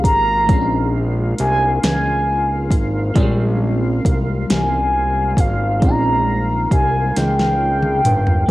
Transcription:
Already playing: G#3 A#3 C4 C#4 F4 G#4 A#4 F5
0.04 G#1 A#5, kick, closed hi-hat
0.46 A#1 G#3 C4, kick, closed hi-hat
0.52 C#4 D4
0.61 D#4
1.38 C2 G#5, closed hi-hat
1.83 C#2 G#5, snare, closed hi-hat
2.71 G#1, kick, closed hi-hat
3.14 A#1 G#3 C4, kick, closed hi-hat
3.20 G3 C#4
4.05 C2, kick, closed hi-hat
4.49 C2 G#5, snare, closed hi-hat
5.37 G#1 F5, kick, closed hi-hat
5.80 A#1 G#3 C4, kick, closed hi-hat
5.85 C#4 D#4 A#5
6.71 C2 G#5, kick, closed hi-hat
7.16 C#2 G5, snare, closed hi-hat
7.39 snare
7.82 mid tom
8.05 G1, closed hi-hat, mid tom
8.27 floor tom
8.46 A#3

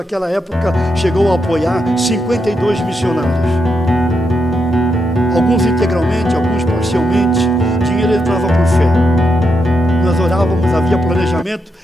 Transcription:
0.52 E2
0.74 B2
0.97 B3
1.20 B2
1.43 A2
1.65 B2
1.86 B3
2.10 B2
2.32 A2
2.57 B2
2.78 B3
3.02 B2
3.23 E2
3.43 B2
3.65 B3
3.87 B2
4.10 A2
4.30 B2
4.52 B3
4.73 B2
4.93 A2
5.16 B2
5.37 B3
5.59 B2
5.79 E2
6.02 B2
6.25 B3
6.44 B2
6.67 A2
6.92 B2
7.14 B3
7.36 B2
7.60 A2
7.81 B2
8.03 B3
8.26 B2
8.48 E2
8.71 B2
8.95 B3
9.17 B2
9.42 A2
9.65 B2
9.89 B3
10.13 B2
10.40 A2
10.63 B2
10.91 B3
11.15 B2
11.38 E2

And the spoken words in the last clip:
naquela época, chegou a apoiar 52 missionários alguns integralmente, alguns parcialmente. O dinheiro entrava por fé. Nós orávamos, havia planejamento,